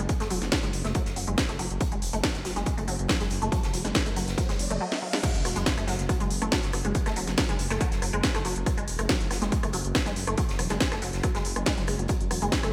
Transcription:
0.09 kick, closed hi-hat
0.20 F#1 A3, snare, closed hi-hat
0.30 E1 F#3, closed hi-hat, open hi-hat
0.42 F#1, snare, closed hi-hat
0.52 F#3, kick, snare, closed hi-hat
0.62 F#1 G#3, snare, closed hi-hat
0.73 F#1, closed hi-hat, open hi-hat
0.85 F#1 A3, snare, closed hi-hat
0.95 F#3, kick, closed hi-hat
1.06 F#1, snare, closed hi-hat
1.16 F#1 F#3, closed hi-hat, open hi-hat
1.28 F#1 G#3, closed hi-hat
1.38 kick, snare, closed hi-hat
1.49 F#1 A3, snare, closed hi-hat
1.59 F#1 F#3, closed hi-hat, open hi-hat
1.70 F#1, closed hi-hat
1.80 F#3, kick, closed hi-hat, riser
1.92 F#1 G#3, closed hi-hat
2.02 E1, closed hi-hat, open hi-hat
2.13 F#1 A3, closed hi-hat
2.23 F#3, kick, snare, closed hi-hat
2.35 F#1, snare, closed hi-hat
2.45 F#1 F#3, snare, closed hi-hat, open hi-hat
2.56 F#1 G#3, snare, closed hi-hat
2.66 kick, closed hi-hat
2.78 F#1 A3, closed hi-hat
2.88 F#1 F#3, closed hi-hat, open hi-hat
2.99 F#1, closed hi-hat
3.08 F#3, kick, snare, closed hi-hat
3.20 F#1 G#3, snare, closed hi-hat
3.30 F#1, closed hi-hat, open hi-hat
3.42 F#1 A3, closed hi-hat
3.52 F#3, kick, closed hi-hat
3.63 F#1, snare, closed hi-hat
3.73 E1 F#3, closed hi-hat, open hi-hat
3.85 F#1 G#3, snare, closed hi-hat
3.95 kick, snare, closed hi-hat
4.06 F#1 A3, closed hi-hat
4.16 F#1 F#3, closed hi-hat, open hi-hat
4.28 F#1, snare, closed hi-hat
4.38 F#3, kick, closed hi-hat
4.49 F#1 G#3, snare, closed hi-hat
4.59 F#1, closed hi-hat, open hi-hat
4.70 F#1 A3, closed hi-hat
4.81 F#3
4.92 snare
5.02 F#3
5.13 G#3, snare
5.23 F#3, kick, closed hi-hat, crash, impact
5.35 F#1, closed hi-hat
5.45 E1 F#3, cross-stick, closed hi-hat, open hi-hat
5.56 F#1 G#3, closed hi-hat
5.66 kick, snare, closed hi-hat
5.77 F#1 A3, cross-stick, snare, closed hi-hat
5.87 F#1 F#3, snare, closed hi-hat, open hi-hat
5.99 F#1, snare, closed hi-hat
6.09 F#3, kick, cross-stick, closed hi-hat
6.20 F#1 G#3, closed hi-hat
6.31 F#1, closed hi-hat, open hi-hat
6.42 F#1 A3, cross-stick, closed hi-hat
6.52 F#3, kick, snare, closed hi-hat
6.63 F#1, snare, closed hi-hat
6.73 F#1 F#3, cross-stick, closed hi-hat, open hi-hat
6.85 F#1 G#3, closed hi-hat
6.95 kick, closed hi-hat
7.06 F#1 A3, cross-stick, snare, closed hi-hat
7.16 E1 F#3, closed hi-hat, open hi-hat
7.27 F#1, snare, closed hi-hat
7.38 F#3, kick, cross-stick, snare, closed hi-hat
7.49 F#1 G#3, snare, closed hi-hat
7.59 F#1, closed hi-hat, open hi-hat
7.70 F#1 A3, cross-stick, snare, closed hi-hat
7.80 F#3, kick, closed hi-hat
7.92 F#1, snare, closed hi-hat
8.02 F#1 F#3, cross-stick, closed hi-hat, open hi-hat
8.13 F#1 G#3, closed hi-hat
8.23 kick, snare, closed hi-hat
8.35 F#1 A3, cross-stick, snare, closed hi-hat
8.45 F#1 F#3, closed hi-hat, open hi-hat
8.56 F#1, closed hi-hat
8.66 F#3, kick, cross-stick, closed hi-hat
8.77 F#1 G#3, closed hi-hat
8.88 E1, closed hi-hat, open hi-hat
8.98 F#1 A3, cross-stick, closed hi-hat
9.09 F#3, kick, snare, closed hi-hat
9.20 F#1, snare, closed hi-hat
9.31 F#1 F#3, cross-stick, snare, closed hi-hat, open hi-hat
9.42 F#1 G#3, snare, closed hi-hat
9.52 kick, closed hi-hat
9.63 F#1 A3, cross-stick, closed hi-hat
9.73 F#1 F#3, closed hi-hat, open hi-hat
9.85 F#1, closed hi-hat
9.95 F#3, kick, cross-stick, snare, closed hi-hat
10.06 F#1 G#3, snare, closed hi-hat
10.16 F#1, closed hi-hat, open hi-hat
10.27 F#1 A3, cross-stick, closed hi-hat
10.38 F#3, kick, closed hi-hat
10.49 F#1, snare, closed hi-hat
10.59 E1 F#3, cross-stick, closed hi-hat, open hi-hat
10.69 F#1 G#3, snare, closed hi-hat
10.80 kick, snare, closed hi-hat
10.92 F#1 A3, cross-stick, snare, closed hi-hat
11.02 F#1 F#3, closed hi-hat, open hi-hat
11.13 F#1, snare, closed hi-hat
11.23 F#3, kick, cross-stick, closed hi-hat
11.35 F#1 G#3, snare, closed hi-hat
11.45 F#1, closed hi-hat, open hi-hat
11.56 F#1 G#3, cross-stick, closed hi-hat
11.66 G#3, kick, snare, closed hi-hat
11.78 F#1 F#3, snare, closed hi-hat
11.87 F#1 G#3, cross-stick, closed hi-hat, open hi-hat
11.99 F#1 F#3, closed hi-hat
12.08 F#3, kick, closed hi-hat
12.21 F#1, closed hi-hat
12.31 E1 F#3, cross-stick, closed hi-hat, open hi-hat
12.42 F#1 G#3, closed hi-hat
12.52 kick, snare, closed hi-hat
12.63 F#1 A3, cross-stick, snare, closed hi-hat

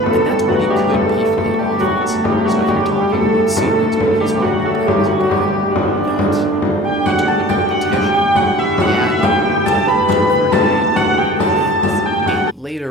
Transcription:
Already playing: D2 E3 B3
0.04 A3 A4, frame drum
0.26 G3
0.47 F#3 F#4, frame drum
0.70 G3 G4
0.92 A3 A4, frame drum
1.17 frame drum
1.37 A3, frame drum
1.59 G3 G4, frame drum
1.80 D2 F#3 F#4, frame drum
2.01 A3 A4
2.24 G3 G4, frame drum
2.46 F#3 F#4
2.68 G3 G4, frame drum
2.90 G3 G4
3.12 A3 A4, frame drum
3.56 A3 A4, frame drum
4.00 frame drum
4.21 G3 G4
4.42 F#3 F#4, frame drum
4.65 A3 A4
4.87 G3 G4, frame drum
5.07 F#3 F#4
5.29 G3 G4, frame drum
5.72 D3 D4, frame drum
5.98 frame drum
6.19 frame drum
6.62 frame drum
6.84 G4 G5
7.05 D2 F#4 F#5, riq, frame drum
7.27 A4 A5, riq
7.49 G4 G5, riq, frame drum
7.69 F#4 F#5
7.93 G4 G5, riq, frame drum
8.14 G4 G5
8.35 F#4 F#5, riq, frame drum
8.58 E4 E5, riq
8.78 F#4 F#5, riq, frame drum
9.00 E4 E5
9.20 G4, riq, frame drum
9.25 G5
9.43 G4 G5
9.64 A4 A5, riq, frame drum
9.87 B4 B5
10.09 riq, frame drum
10.29 B4
10.51 A4 A5, riq, frame drum
10.95 F#4 F#5, riq, frame drum
11.17 G4 G5, frame drum
11.39 A4 A5, riq, frame drum
11.62 frame drum
11.82 A4 A5, riq, frame drum
12.05 G5, frame drum
12.25 D2 F#4 F#5, riq, frame drum
12.46 A4 A5

